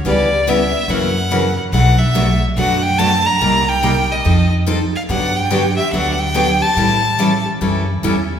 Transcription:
X:1
M:4/4
L:1/8
Q:"Swing" 1/4=143
K:Glyd
V:1 name="Violin"
d2 e2 f3 z | f e2 z f g a _b- | _b g2 _e2 z2 =f | f g2 e f g2 a- |
a3 z4 z |]
V:2 name="Steel-string acoustic guitar"
[C,G,B,EB] z [C,G,B,EB] z [F,CE^A] z [F,CEA] z | [B,,F,A,DFB] z [B,,F,A,DFB] z [B,,F,A,DFB] z [B,,F,A,DFB] z | [=C,G,_B,_EG] z [C,G,B,EG] z [=F,=CEA] z [F,CEA] z | [D,F,B,DG] z [D,F,B,DG] z [D,F,B,DG] z [D,F,B,DG] z |
[E,G,CEA] z [E,G,CEA] z [E,G,CEA] z [E,G,CEA] z |]
V:3 name="Steel-string acoustic guitar"
[C,E,B,CG] z [C,E,B,CG] z [C,E,^A,CF] z [C,E,A,CF] z | [B,,F,A,DF] z [B,,F,A,DF] z [B,,F,A,DF] z [B,,F,A,DF] z | [=C,G,_B,_EG] z [C,G,B,EG] z [=F,=CEA] z [F,CEA] z | [D,F,B,DG] z [D,F,B,DG] z [D,F,B,DG] z [D,F,B,DG] z |
[E,G,CEA] z [E,G,CEA] z [E,G,CEA] z [E,G,CEA] z |]
V:4 name="Upright bass" clef=bass
C,,4 F,,4 | B,,,4 F,,4 | =C,,4 =F,,4 | G,,4 D,,4 |
A,,4 F,,2 E,,2 |]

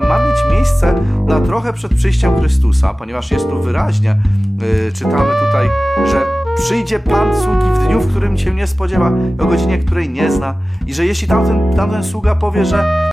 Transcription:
X:1
M:4/4
L:1/8
Q:"Swing" 1/4=128
K:Gdor
V:1 name="Trumpet"
d3 z4 z | z8 | z6 d2 | [K:C#dor] c3 A2 z G F- |
F2 z6 | z8 | z6 d2 |]
V:2 name="Upright piano"
z3 [F,B,EG] z [G,CFA] z2 | z [F,B,EG] z4 [A,DGB] z | z4 z [^F,=B,E^G] z2 | [K:C#dor] z [G,CFA] z4 [E,A,DF] z |
z [E,A,DF] z4 [F,B,EF] z | [F,B,EG] z2 [G,CFA] z4 | [F,B,EG]3 z2 [F,B,EB] z2 |]
V:3 name="Upright bass" clef=bass
B,,,2 F,,,2 G,,,2 A,,,2 | B,,,2 C,,2 D,,2 F,,2 | ^G,,2 =G,,2 ^F,,2 ^G,,2 | [K:C#dor] C,,2 D,,2 B,,,2 =A,,,2 |
G,,,2 F,,,2 C,,2 B,,,2 | C,,2 E,,2 F,,2 D,,2 | C,,2 F,,2 D,,2 E,,2 |]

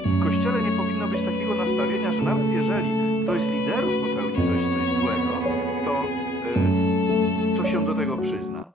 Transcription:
X:1
M:4/4
L:1/8
Q:1/4=56
K:F#phr
V:1 name="Violin"
c2 B2 A2 B2 | c2 ^G2 A3 z |]
V:2 name="Grand piano"
F,, A, c F C, A, c F | ^E,, B, c ^G F,, A, c F |]
V:3 name="Cello"
A,8 | B,4 A,4 |]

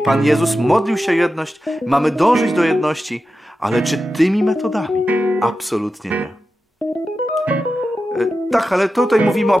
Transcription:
X:1
M:4/4
L:1/8
Q:"Swing" 1/4=175
K:G#m
V:1 name="Tonewheel organ"
G E E F =G3 z | z D B,2 D3 F | z8 | z F D2 F3 A |
z6 z D | (3E G B d c B A G F | E B, z2 G B A G |]
V:2 name="Hollow-body jazz guitar"
[A,,G,CE]4 z4 | z4 z [G,B,FA]3 | z4 z [C,E,B,D]3 | z4 z [G,B,FA]3 |
z3 [G,B,FA] z4 | z3 [C,E,B,D] z4 | z4 z [C,E,B,D] z2 |]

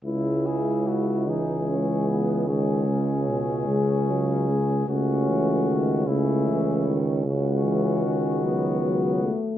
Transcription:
X:1
M:12/8
L:1/8
Q:3/8=50
K:C#m
V:1 name="Flugelhorn"
E G F G3 G6 | F3 E2 z F6 |]
V:2 name="French horn section"
E3 D C B, C6 | C3 C3 C3 B,3 |]
V:3 name="Euphonium" clef=bass
G,6 G,3 G, F, G, | A,3 A,2 z G,3 F, F, A, |]
V:4 name="Trombone" clef=bass
C,3 E,3 D, C, B,, C,3 | C, E, D, C, E, D, C, E, D,3 z |]
V:5 name="Tuba" clef=bass
C,,12 | C,,8- C,,3 z |]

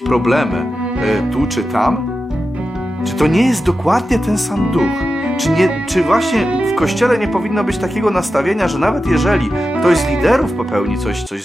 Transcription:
X:1
M:5/4
L:1/16
Q:1/4=133
K:Bm
V:1 name="Felt piano"
B,4 F2 B,2 F2 D4 F2 B,2 F2 | D4 F2 B,2 F2 B,4 F2 B,2 F2 | B,4 E2 B,2 E2 C4 E2 B,2 E2 | C4 E2 B,2 F2 B,4 F2 B,2 F2 |
B,4 F2 B,2 F2 D4 F2 B,2 F2 |]
V:2 name="Vibraphone"
B,16- B,4- | B,16 D4 | C16- C4- | C16 E4 |
D4 F16 |]
V:3 name="Cello"
F,2 A,4 B,2 C2 B,8 z2 | E,2 F,4 G,2 A,2 F,8 z2 | A,2 C4 D2 E2 C2 E4 F2 G2 | G,2 A,4 B,2 G,2 A,2 A,4 z4 |
B,2 C2 D2 E2 D2 C/2 B,/2 C B,6 z2 |]
V:4 name="Upright bass" clef=bass
B,,,4 F,,4 B,,,4 F,,4 B,,,4 | B,,,4 F,,4 B,,,4 F,,4 B,,,4 | A,,,4 E,,4 A,,,4 E,,4 A,,,4 | A,,,4 E,,4 A,,,4 E,,4 A,,,2 B,,,2 |
B,,,4 F,,4 B,,,4 F,,4 B,,,4 |]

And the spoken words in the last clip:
problemy y, tu czy tam? Czy to nie jest dokładnie ten sam duch? Czy, nie, czy właśnie w kościele nie powinno być takiego nastawienia, że nawet jeżeli ktoś z liderów popełni coś, coś